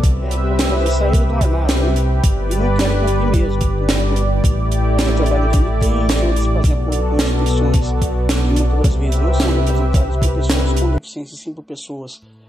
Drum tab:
HH |xxxxxxxx|xxxxxxxx|xxxxxxxx|xxxxxxxx|
SD |--o---o-|--o---o-|--o---o-|--o---o-|
BD |o---oo--|o---oo--|o---oo--|o---oo--|

HH |xxxxxxxx|
SD |--o---o-|
BD |o---oo--|